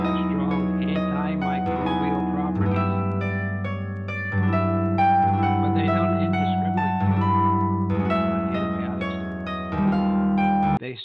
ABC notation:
X:1
M:3/4
L:1/8
Q:1/4=67
K:Elyd
V:1 name="Harp"
[Bcd] c d f g2 | e =d c d e =g | f e f =a b2 | e d c d ^e =g |]
V:2 name="Harp"
[E,,F,G,B,D]4 [E,,F,B,D]2 | [=G,,=A,B,=G]4 [G,,F,=DE]2 | [=G,,F,=DE]4 [G,,F,DE]2 | [E,,G,CF]4 [D,,=G,^B,^E]2 |]